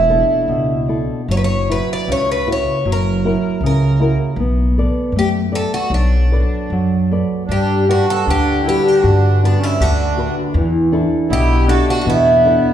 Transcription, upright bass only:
0.00 0.21 E1 loud
0.48 1.00 C#2 medium
1.28 1.80 F#1 medium
2.08 2.58 C#2 medium
2.85 3.35 F#1 medium
3.61 4.10 C#2 medium
4.36 4.86 B1 loud
5.12 5.63 F#2 medium
5.90 6.42 B1 loud
6.70 7.21 F#2 medium
7.49 7.99 G2 medium
8.27 8.77 D2 medium
9.04 9.53 G2 loud
9.80 10.29 D2 medium
10.54 11.03 E2 loud
11.30 11.80 B1 medium
12.06 12.58 E2 loud

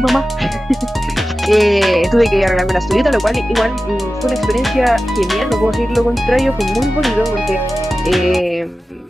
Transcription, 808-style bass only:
0.00 0.91 D#1 loud
0.95 1.16 D#1 loud
1.17 2.00 D#2 loud
2.04 2.25 D#1 loud
2.26 2.47 D#1 loud
2.47 2.68 D#1 loud
2.69 2.90 G#1 loud
2.91 3.33 G#1 loud
3.34 4.39 G#1 loud
4.43 4.64 G#1 loud
4.65 5.48 G#1 loud
5.52 5.73 G#1 loud
5.74 5.94 G#1 loud
5.95 6.16 G#1 loud
6.17 6.38 D#1 loud
6.39 6.80 D#1 loud
6.82 7.87 D#1 loud
7.91 8.12 D#1 loud
8.13 8.41 D#2 loud

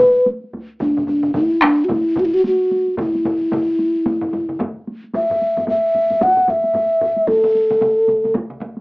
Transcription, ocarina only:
0.00 0.27 B4 medium
0.81 1.06 D4 medium
1.07 1.33 D4 medium
1.34 1.63 E4 medium
1.62 1.86 D4 medium
1.84 1.92 F#4 medium
1.90 2.21 E4 medium
2.19 2.26 F#4 medium
2.25 2.35 E4 medium
2.34 2.45 F#4 medium
2.46 2.95 F#4 medium
3.00 4.57 E4 medium
5.15 5.65 E5 medium
5.69 6.24 E5 medium
6.23 6.52 F#5 medium
6.50 7.29 E5 medium
7.28 8.34 A4 medium

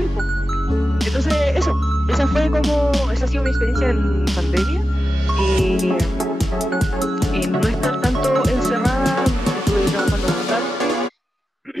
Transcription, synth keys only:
0.00 0.66 F#3 medium
0.00 0.66 A3 medium
0.00 0.67 C#4 medium
0.00 0.68 E4 medium
0.00 0.68 G#4 medium
0.67 2.29 F#3 medium
0.67 2.30 A3 medium
0.67 2.30 C#4 medium
0.67 2.31 D4 medium
0.71 2.31 A4 medium
2.30 3.72 F#3 medium
2.30 3.73 B3 medium
2.30 3.73 C#4 medium
2.30 3.74 D4 medium
2.30 3.74 A4 medium
3.73 5.56 F3 medium
3.73 5.56 B3 medium
3.73 5.57 C#4 medium
3.73 5.57 D4 medium
3.77 5.58 G#4 medium
5.57 6.99 F#3 medium
5.57 6.99 A3 medium
5.57 7.00 C#4 medium
5.57 7.00 E4 medium
5.57 7.01 G#4 loud
7.01 7.19 F#3 medium
7.01 7.20 A3 medium
7.01 7.20 C#4 medium
7.01 7.20 E4 medium
7.01 7.21 G#4 medium
7.20 8.62 F#3 medium
7.20 8.62 A3 medium
7.20 8.63 C#4 medium
7.20 8.63 D4 medium
7.24 8.64 A4 medium
8.64 8.82 F#3 medium
8.64 8.83 A3 medium
8.64 8.83 C#4 medium
8.64 8.84 D4 medium
8.64 8.84 A4 medium
8.84 9.64 F#3 medium
8.84 9.65 B3 medium
8.84 9.66 C#4 medium
8.84 9.66 D4 medium
8.84 9.67 A4 medium
9.65 10.46 F#3 medium
9.65 10.47 B3 medium
9.65 10.47 C#4 medium
9.65 10.48 D4 medium
9.69 10.48 A4 loud

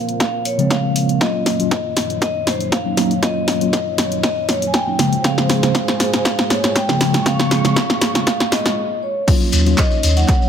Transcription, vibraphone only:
0.00 0.16 F5 loud
0.20 0.44 F5 loud
0.46 0.69 C#5 medium
0.71 1.23 F5 loud
1.21 2.21 D#5 loud
2.22 2.48 D#5 loud
2.47 2.73 C5 medium
2.73 3.24 F5 loud
3.23 4.23 D#5 loud
4.24 4.50 D#5 medium
4.49 4.68 C#5 medium
4.67 4.74 G#5 medium
4.74 5.26 G5 loud
5.24 6.24 F5 loud
6.25 6.51 F5 loud
6.50 6.76 C#5 medium
6.76 7.28 G5 loud
7.26 8.26 F5 loud
8.27 8.53 F5 medium
8.52 8.99 D#5 loud
9.03 9.26 C#5 medium
9.78 10.18 D#5 loud
10.17 10.49 F#5 loud

